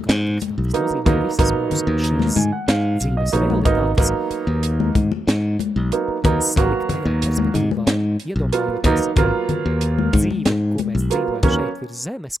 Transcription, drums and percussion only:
0.09 snare loud
0.09 closed hi-hat medium
0.41 closed hi-hat medium
0.41 high conga medium
0.74 closed hi-hat medium
1.06 kick medium
1.06 closed hi-hat medium
1.06 low conga medium
1.39 kick loud
1.39 closed hi-hat medium
1.39 low conga medium
1.71 closed hi-hat medium
1.71 low conga medium
2.04 closed hi-hat medium
2.19 snare soft
2.19 high conga medium
2.36 closed hi-hat medium
2.36 high conga medium
2.36 low conga medium
2.68 snare loud
2.68 closed hi-hat medium
3.00 closed hi-hat medium
3.33 closed hi-hat medium
3.50 high conga medium
3.65 kick medium
3.65 closed hi-hat medium
3.98 kick medium
3.98 closed hi-hat medium
3.98 low conga medium
4.31 closed hi-hat medium
4.63 closed hi-hat medium
4.80 high conga medium
4.95 kick medium
4.95 closed hi-hat soft
4.95 high conga medium
4.95 low conga medium
5.12 high conga medium
5.28 snare loud
5.28 closed hi-hat medium
5.59 closed hi-hat medium
5.59 high conga medium
5.92 closed hi-hat medium
6.24 kick medium
6.24 closed hi-hat medium
6.24 low conga medium
6.56 kick loud
6.56 closed hi-hat medium
6.56 low conga medium
6.89 closed hi-hat medium
6.89 low conga medium
7.22 closed hi-hat medium
7.38 high conga medium
7.55 closed hi-hat medium
7.55 high conga medium
7.55 low conga medium
7.71 high conga medium
7.87 snare loud
7.87 closed hi-hat medium
8.20 closed hi-hat medium
8.53 closed hi-hat medium
8.84 kick medium
8.84 closed hi-hat medium
8.84 low conga medium
9.16 kick loud
9.16 closed hi-hat medium
9.16 low conga medium
9.49 closed hi-hat medium
9.49 low conga medium
9.81 closed hi-hat medium
9.98 high conga medium
10.13 kick medium
10.13 closed hi-hat soft
10.13 high conga medium
10.13 low conga medium
10.31 high conga medium
10.45 snare loud
10.45 closed hi-hat medium
10.78 closed hi-hat medium
10.78 high conga medium
11.11 closed hi-hat medium
11.43 kick medium
11.43 closed hi-hat medium
11.43 low conga medium

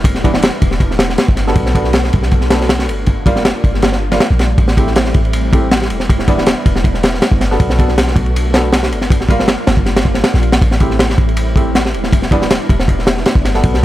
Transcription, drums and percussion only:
0.04 kick loud
0.04 ride medium
0.15 snare soft
0.24 kick medium
0.24 ride medium
0.34 snare medium
0.42 snare loud
0.42 ride loud
0.62 kick loud
0.62 ride medium
0.71 snare soft
0.80 kick medium
0.80 ride medium
0.91 snare soft
0.99 snare loud
0.99 ride medium
1.10 snare soft
1.18 snare loud
1.18 ride medium
1.29 kick medium
1.37 snare soft
1.37 ride medium
1.48 snare soft
1.56 kick loud
1.56 ride medium
1.66 snare medium
1.75 kick medium
1.75 ride medium
1.84 snare soft
1.93 snare loud
1.93 ride medium
2.04 snare soft
2.13 kick medium
2.13 ride medium
2.23 snare soft
2.31 kick medium
2.31 ride medium
2.41 snare soft
2.50 snare loud
2.50 ride medium
2.61 snare medium
2.69 snare loud
2.69 ride medium
2.79 snare medium
2.89 ride medium
3.06 kick medium
3.06 ride medium
3.26 kick loud
3.26 ride medium
3.36 snare soft
3.45 snare loud
3.45 ride medium
3.64 kick medium
3.64 ride medium
3.74 snare soft
3.82 snare loud
3.82 ride medium
3.92 snare medium
4.12 snare soft
4.12 ride medium
4.20 snare loud
4.20 ride medium
4.39 snare medium
4.39 ride medium
4.58 kick loud
4.58 ride medium
4.68 snare medium
4.77 kick medium
4.77 ride medium
4.87 snare soft
4.96 snare loud
4.96 ride medium
5.05 snare medium
5.14 kick loud
5.14 ride medium
5.25 ride soft
5.33 ride loud
5.53 kick loud
5.53 ride medium
5.71 snare loud
5.71 ride medium
5.82 snare medium
5.90 ride medium
6.00 snare soft
6.10 kick loud
6.10 ride medium
6.19 snare soft
6.28 kick loud
6.28 ride medium
6.38 snare soft
6.46 snare loud
6.46 ride medium
6.66 kick medium
6.66 ride medium
6.76 snare medium
6.84 kick medium
6.84 ride medium
6.94 snare soft
7.03 snare loud
7.03 ride medium
7.14 snare soft
7.22 snare loud
7.22 ride medium
7.32 kick loud
7.41 snare medium
7.41 ride medium
7.52 snare soft
7.60 kick loud
7.60 ride medium
7.70 snare medium
7.79 kick loud
7.79 ride medium
7.88 snare soft
7.98 snare loud
7.98 ride medium
8.07 snare medium
8.16 kick medium
8.16 ride medium
8.26 ride soft
8.36 ride medium
8.54 snare loud
8.54 ride medium
8.73 snare loud
8.73 ride medium
8.83 snare medium
8.92 ride medium
9.01 snare soft
9.10 kick loud
9.10 ride medium
9.21 snare soft
9.29 kick loud
9.29 ride medium
9.40 snare medium
9.48 snare loud
9.48 ride medium
9.67 snare loud
9.67 ride medium
9.77 kick medium
9.86 snare medium
9.86 ride medium
9.96 snare loud
9.96 ride medium
10.05 kick medium
10.14 snare medium
10.14 ride medium
10.24 snare loud
10.24 ride medium
10.34 snare soft
10.43 ride medium
10.52 snare loud
10.52 ride medium
10.62 kick loud
10.62 ride medium
10.71 snare medium
10.80 kick loud
10.80 ride medium
10.90 snare soft
10.99 snare loud
10.99 ride medium
11.10 snare medium
11.18 kick loud
11.18 ride medium
11.29 ride soft
11.37 ride loud
11.56 kick loud
11.56 ride medium
11.75 snare loud
11.75 ride medium
11.85 snare medium
11.94 ride medium
12.04 snare soft
12.13 kick loud
12.13 ride medium
12.22 snare soft
12.31 kick medium
12.31 ride medium
12.42 snare medium
12.50 snare loud
12.50 ride loud
12.69 kick medium
12.69 ride medium
12.80 snare medium
12.88 kick medium
12.88 ride medium
12.99 snare soft
13.07 snare loud
13.07 ride medium
13.17 snare soft
13.26 snare loud
13.26 ride medium
13.35 kick loud
13.45 snare medium
13.45 ride medium
13.54 snare soft
13.63 kick loud
13.63 ride medium
13.74 snare medium

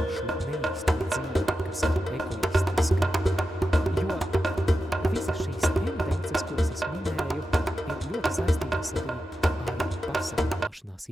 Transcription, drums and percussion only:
0.06 djembe slap soft
0.16 cowbell soft
0.16 shekere soft
0.29 bombo rim medium
0.29 djembe slap medium
0.29 djembe tone medium
0.40 shekere medium
0.53 cowbell soft
0.53 djembe slap soft
0.53 shekere soft
0.64 bombo rim loud
0.64 djembe tone medium
0.64 shekere soft
0.77 bombo rim soft
0.77 djembe slap medium
0.87 bombo low loud
0.87 cowbell medium
0.87 djembe slap loud
0.87 djembe bass medium
0.87 shekere medium
1.00 djembe tone medium
1.12 bombo rim loud
1.24 djembe slap medium
1.35 bombo rim soft
1.35 cowbell medium
1.35 djembe tone medium
1.35 shekere medium
1.48 bombo rim medium
1.48 djembe slap loud
1.48 djembe slap soft
1.60 bombo rim soft
1.60 djembe tone medium
1.72 shekere soft
1.83 bombo rim loud
1.83 bombo low loud
1.83 cowbell medium
1.83 djembe tone medium
1.83 djembe bass medium
1.83 shekere medium
1.96 bombo rim soft
1.96 djembe tone medium
2.06 cowbell medium
2.06 djembe slap soft
2.20 bombo rim medium
2.20 djembe slap medium
2.20 djembe tone medium
2.31 djembe slap soft
2.31 shekere medium
2.43 cowbell medium
2.43 djembe slap loud
2.54 bombo rim loud
2.54 djembe tone medium
2.54 djembe bass medium
2.54 shekere soft
2.67 djembe slap medium
2.67 shekere soft
2.78 bombo low medium
2.78 cowbell medium
2.78 djembe slap loud
2.78 djembe bass medium
2.78 shekere medium
2.91 djembe tone medium
2.91 djembe bass medium
3.02 bombo rim loud
3.02 djembe slap medium
3.14 djembe slap loud
3.14 djembe slap medium
3.26 bombo rim soft
3.26 cowbell medium
3.26 djembe tone medium
3.26 djembe bass medium
3.26 shekere medium
3.38 bombo rim medium
3.38 djembe slap medium
3.38 djembe slap soft
3.49 bombo rim soft
3.62 djembe slap medium
3.62 djembe tone loud
3.73 bombo rim medium
3.73 bombo low loud
3.73 cowbell medium
3.73 djembe tone medium
3.73 djembe bass medium
3.73 shekere medium
3.86 bombo rim soft
3.86 djembe tone medium
3.97 cowbell medium
3.97 djembe slap soft
3.97 djembe tone medium
4.10 bombo rim medium
4.10 djembe slap medium
4.10 djembe tone medium
4.21 djembe slap soft
4.21 djembe slap medium
4.21 shekere medium
4.33 cowbell medium
4.33 djembe tone loud
4.45 bombo rim loud
4.45 djembe tone medium
4.45 shekere soft
4.57 djembe slap medium
4.57 djembe tone medium
4.57 shekere soft
4.68 bombo low loud
4.68 cowbell medium
4.68 djembe tone medium
4.68 djembe bass medium
4.68 shekere medium
4.81 djembe tone medium
4.92 bombo rim medium
4.92 djembe slap medium
5.05 djembe slap medium
5.05 djembe tone loud
5.15 bombo rim soft
5.15 cowbell soft
5.15 djembe tone medium
5.15 shekere medium
5.28 bombo rim medium
5.28 djembe slap soft
5.28 djembe tone medium
5.40 bombo rim soft
5.40 djembe tone medium
5.52 djembe slap medium
5.52 shekere soft
5.63 bombo rim loud
5.63 bombo low medium
5.63 cowbell soft
5.63 djembe slap medium
5.63 djembe tone medium
5.63 djembe bass medium
5.63 shekere medium
5.76 bombo rim soft
5.76 djembe tone loud
5.87 cowbell soft
5.87 djembe slap soft
6.00 bombo rim medium
6.00 djembe slap medium
6.00 djembe tone medium
6.11 djembe slap soft
6.11 djembe tone medium
6.11 shekere medium
6.24 cowbell soft
6.34 bombo rim loud
6.34 djembe slap medium
6.34 djembe tone medium
6.34 shekere soft
6.47 djembe slap medium
6.47 shekere soft
6.58 bombo rim soft
6.58 bombo low loud
6.58 cowbell medium
6.58 djembe slap soft
6.58 djembe bass medium
6.58 shekere medium
6.71 shekere soft
6.82 bombo rim medium
6.95 bombo rim soft
6.95 djembe slap medium
7.05 bombo rim soft
7.05 cowbell soft
7.05 djembe tone medium
7.05 shekere medium
7.19 bombo rim medium
7.19 djembe slap medium
7.30 djembe slap medium
7.42 bombo rim soft
7.42 djembe slap medium
7.53 bombo rim medium
7.53 bombo low loud
7.53 cowbell soft
7.53 djembe slap soft
7.53 djembe slap medium
7.53 djembe tone medium
7.53 djembe bass medium
7.53 shekere medium
7.66 djembe slap medium
7.66 shekere soft
7.78 cowbell soft
7.78 shekere soft
7.90 bombo rim medium
7.90 djembe slap medium
7.90 djembe tone medium
7.90 shekere soft
8.01 djembe slap soft
8.01 shekere medium
8.14 cowbell soft
8.24 bombo rim loud
8.24 djembe slap soft
8.24 djembe slap medium
8.24 djembe tone medium
8.37 bombo rim soft
8.37 djembe slap medium
8.37 djembe tone medium
8.48 bombo low loud
8.48 cowbell medium
8.48 djembe bass medium
8.48 shekere medium
8.61 djembe slap medium
8.72 bombo rim loud
8.72 djembe tone medium
8.85 djembe slap medium
8.96 bombo rim soft
8.96 cowbell medium
8.96 djembe tone medium
8.96 shekere medium
9.09 bombo rim medium
9.09 djembe slap soft
9.20 bombo rim soft
9.32 djembe slap medium
9.32 shekere soft
9.43 bombo rim loud
9.43 bombo low medium
9.43 cowbell medium
9.43 djembe slap medium
9.43 djembe tone medium
9.43 djembe bass medium
9.43 shekere medium
9.57 bombo rim soft
9.67 cowbell soft
9.67 djembe slap soft
9.67 djembe slap medium
9.79 bombo rim medium
9.79 djembe slap medium
9.79 djembe tone medium
9.91 djembe slap soft
9.91 shekere medium
10.03 cowbell medium
10.14 bombo rim loud
10.14 djembe slap medium
10.14 djembe tone medium
10.27 djembe slap medium
10.27 shekere soft
10.38 bombo low loud
10.38 cowbell medium
10.38 djembe slap medium
10.38 djembe bass medium
10.38 shekere medium
10.51 djembe slap medium
10.51 djembe tone medium
10.62 bombo rim loud

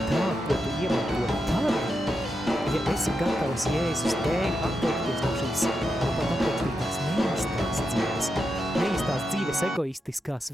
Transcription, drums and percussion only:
0.11 snare loud
0.11 open hi-hat medium
0.31 open hi-hat medium
0.50 kick loud
0.50 open hi-hat medium
0.69 open hi-hat medium
0.89 snare loud
0.89 open hi-hat medium
1.09 kick medium
1.09 open hi-hat medium
1.28 kick loud
1.28 open hi-hat medium
1.48 kick medium
1.48 open hi-hat medium
1.68 snare loud
1.68 open hi-hat medium
1.87 open hi-hat medium
2.07 kick loud
2.07 open hi-hat medium
2.27 open hi-hat medium
2.47 snare loud
2.47 open hi-hat medium
2.67 kick medium
2.67 open hi-hat medium
2.86 kick loud
2.86 open hi-hat medium
3.05 kick medium
3.05 open hi-hat medium
3.25 snare loud
3.25 open hi-hat medium
3.46 open hi-hat medium
3.65 kick loud
3.65 open hi-hat medium
3.86 open hi-hat medium
4.05 snare loud
4.05 open hi-hat medium
4.24 kick loud
4.24 open hi-hat medium
4.44 kick loud
4.44 open hi-hat medium
4.63 kick loud
4.63 open hi-hat medium
4.82 snare loud
4.82 open hi-hat medium
5.02 open hi-hat medium
5.22 kick loud
5.22 open hi-hat medium
5.42 open hi-hat medium
5.62 snare loud
5.62 open hi-hat medium
5.81 kick loud
5.81 open hi-hat medium
6.01 kick loud
6.01 open hi-hat medium
6.20 kick medium
6.20 open hi-hat medium
6.40 snare loud
6.40 open hi-hat medium
6.59 kick loud
6.59 open hi-hat medium
6.79 open hi-hat medium
6.99 open hi-hat medium
7.18 snare loud
7.18 open hi-hat medium
7.38 kick medium
7.38 open hi-hat medium
7.58 kick loud
7.58 open hi-hat medium
7.76 kick medium
7.76 open hi-hat medium
7.96 snare loud
7.96 open hi-hat medium
8.15 open hi-hat medium
8.35 kick loud
8.35 open hi-hat medium
8.55 open hi-hat medium
8.75 snare loud
8.75 open hi-hat medium
8.94 kick medium
8.94 open hi-hat medium

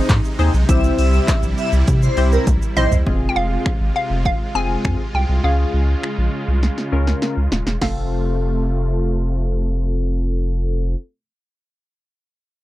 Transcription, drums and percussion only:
0.09 kick loud
0.09 clap loud
0.09 closed hi-hat medium
0.09 shaker medium
0.25 shaker medium
0.39 open hi-hat medium
0.39 shaker soft
0.54 shaker medium
0.69 kick loud
0.69 closed hi-hat medium
0.69 shaker medium
0.84 shaker medium
0.98 open hi-hat medium
0.98 shaker medium
1.13 shaker medium
1.28 kick loud
1.28 clap loud
1.28 closed hi-hat medium
1.28 shaker medium
1.43 shaker medium
1.58 open hi-hat medium
1.58 shaker medium
1.72 shaker medium
1.87 kick loud
1.87 closed hi-hat medium
1.87 shaker medium
2.02 shaker medium
2.17 open hi-hat medium
2.17 shaker medium
2.32 shaker medium
2.47 kick loud
2.47 closed hi-hat medium
2.47 high tom medium
2.47 shaker medium
2.62 shaker medium
2.77 mid tom loud
2.77 open hi-hat medium
2.77 shaker soft
2.92 floor tom loud
2.92 shaker medium
3.07 kick loud
3.66 finger snap loud
3.66 kick loud
4.25 kick loud
4.85 finger snap loud
4.85 kick loud
6.03 finger snap loud
6.63 snare medium
6.78 snare soft
7.07 snare medium
7.22 snare medium
7.52 snare medium
7.67 snare medium
7.81 kick medium
7.81 snare medium
7.81 crash medium

